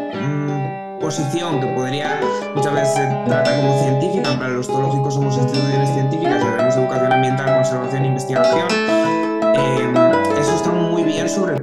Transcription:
0.00 0.23 E5 medium
0.13 0.60 A2 medium
0.13 0.99 G3 medium
0.48 1.51 G4 medium
0.65 1.13 E3 medium
1.00 2.21 G3 medium
1.17 1.65 E2 medium
1.17 2.03 C#4 medium
1.52 2.19 G4 medium
1.68 2.17 E3 medium
2.04 2.19 C#4 medium
2.04 2.21 A4 medium
2.22 2.70 E2 medium
2.22 3.10 G#3 medium
2.22 2.38 B4 medium
2.41 2.74 D5 medium
2.57 3.62 G#4 medium
2.74 3.23 E3 medium
2.74 2.92 E5 medium
2.96 3.27 G5 medium
3.10 4.29 G#3 medium
3.26 3.75 B2 medium
3.26 3.45 B3 medium
3.31 3.79 E5 medium
3.45 4.15 D4 soft
3.63 4.30 G#4 medium
3.80 4.28 E3 medium
4.16 4.24 B3 medium
4.24 4.32 D4 soft
4.33 4.81 E2 medium
4.33 5.20 G#3 medium
4.69 5.71 G#4 medium
4.85 5.33 E3 medium
5.21 6.41 G#3 medium
5.35 5.85 B2 medium
5.35 5.54 B3 medium
5.54 6.24 D4 soft
5.72 6.40 G#4 medium
5.89 6.38 E3 medium
6.24 6.40 D4 medium
6.24 6.41 G4 medium
6.41 6.91 A2 medium
6.41 7.30 G3 medium
6.41 6.58 B4 medium
6.59 6.93 E5 medium
6.77 7.83 G4 medium
6.95 7.44 E3 medium
6.95 7.10 E5 medium
7.11 7.45 G5 medium
7.30 8.50 G3 medium
7.47 7.96 E2 medium
7.47 8.36 C#4 medium
7.47 7.98 E5 medium
7.84 8.51 G4 medium
8.01 8.49 E3 medium
8.36 8.44 B3 medium
8.36 8.52 E5 medium
8.44 8.52 C#4 soft
8.51 9.01 A2 medium
8.51 8.69 G3 medium
8.51 8.69 B4 medium
8.69 9.40 A3 soft
8.69 8.88 A4 medium
8.88 9.94 E4 medium
8.88 9.05 E5 medium
9.04 9.54 E3 medium
9.04 9.22 B4 medium
9.23 9.40 A4 medium
9.42 10.62 A3 soft
9.42 9.58 E5 medium
9.57 10.07 E2 medium
9.57 10.62 C#4 medium
9.57 9.75 B4 medium
9.77 9.93 A4 medium
9.94 11.58 E4 medium
9.94 10.11 E5 medium
10.09 10.45 G2 medium
10.09 10.29 B4 medium
10.30 10.46 A4 medium
10.46 10.63 F#2 medium
10.46 11.58 G#4 medium
10.64 11.13 E2 medium
10.64 11.55 G#3 medium
11.02 11.58 D4 medium
11.17 11.58 E3 medium

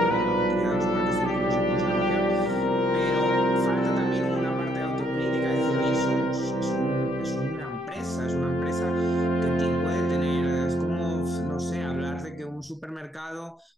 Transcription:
0.00 0.12 E3 medium
0.00 0.10 A#4 medium
0.10 2.43 B1 medium
0.10 1.24 F3 medium
0.10 1.23 G3 medium
0.10 1.23 D4 medium
0.10 0.50 B4 medium
0.67 1.24 A4 medium
1.25 2.44 F3 medium
1.25 2.45 G3 medium
1.25 2.45 D4 medium
1.25 2.47 G4 medium
2.47 7.44 C2 medium
2.47 4.62 F3 medium
2.47 4.84 G3 medium
2.47 4.61 C4 medium
2.47 3.70 A#4 medium
3.74 4.35 A4 medium
4.35 5.00 G4 medium
5.00 6.35 E3 medium
5.00 6.36 G3 medium
5.00 6.35 C4 medium
5.00 6.39 A#4 medium
6.38 7.46 E3 soft
6.38 7.46 G3 soft
6.38 7.45 C4 soft
6.38 7.92 G4 medium
7.95 12.14 F2 medium
7.95 12.14 F3 soft
7.95 12.14 A3 soft
7.95 12.14 C4 soft
7.95 12.13 F4 medium

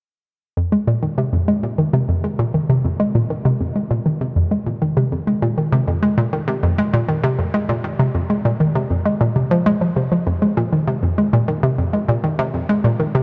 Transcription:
0.57 0.66 F2 medium
0.72 0.82 G#3 medium
0.87 0.93 A#2 medium
1.03 1.12 D#3 medium
1.18 1.27 C3 medium
1.33 1.42 F2 medium
1.48 1.57 G#3 medium
1.63 1.69 A#2 medium
1.78 1.88 D#3 medium
1.93 2.03 C3 loud
2.09 2.18 F2 medium
2.24 2.33 G#3 medium
2.39 2.45 A#2 medium
2.54 2.63 D#3 medium
2.70 2.79 C3 medium
2.85 2.94 F2 medium
3.00 3.09 G#3 medium
3.15 3.20 A#2 medium
3.30 3.39 D#3 medium
3.45 3.54 C3 loud
3.60 3.70 F2 medium
3.76 3.85 G#3 medium
3.91 3.96 A#2 medium
4.06 4.15 D#3 medium
4.21 4.30 C3 medium
4.36 4.45 F2 medium
4.51 4.61 G#3 medium
4.67 4.72 A#2 medium
4.82 4.91 D#3 medium
4.97 5.06 C3 medium
5.12 5.21 F2 medium
5.27 5.36 G#3 medium
5.42 5.48 A#2 medium
5.58 5.67 D#3 medium
5.72 5.82 C3 medium
5.88 5.97 F2 medium
6.03 6.12 G#3 medium
6.18 6.23 A#2 medium
6.33 6.42 D#3 medium
6.48 6.57 C3 medium
6.63 6.72 F2 medium
6.78 6.88 G#3 medium
6.94 6.99 A#2 medium
7.09 7.18 D#3 medium
7.24 7.33 C3 loud
7.39 7.48 F2 medium
7.54 7.63 G#3 medium
7.69 7.75 A#2 medium
7.84 7.94 D#3 medium
7.99 8.09 C3 medium
8.15 8.24 F2 medium
8.30 8.39 G#3 medium
8.45 8.51 A#2 medium
8.60 8.70 D#3 medium
8.75 8.85 C3 medium
8.90 9.00 F2 medium
9.06 9.15 G#3 medium
9.21 9.26 A#2 loud
9.36 9.45 C3 medium
9.51 9.60 F3 loud
9.66 9.80 G#3 loud
9.81 9.91 F3 medium
9.96 10.10 C3 medium
10.12 10.26 F3 medium
10.27 10.36 F2 medium
10.42 10.51 G#3 medium
10.57 10.63 A#2 loud
10.73 10.82 D#3 medium
10.88 10.97 C3 medium
11.03 11.12 F2 medium
11.18 11.27 G#3 medium
11.33 11.39 A#2 loud
11.48 11.57 D#3 medium
11.63 11.73 C3 loud
11.78 11.88 F2 medium
11.93 12.03 G#3 medium
12.09 12.14 A#2 medium
12.24 12.33 D#3 medium
12.39 12.48 C3 loud
12.54 12.63 F2 medium
12.69 12.79 G#3 medium
12.84 12.90 A#2 loud
13.00 13.09 D#3 medium
13.15 13.22 C3 loud

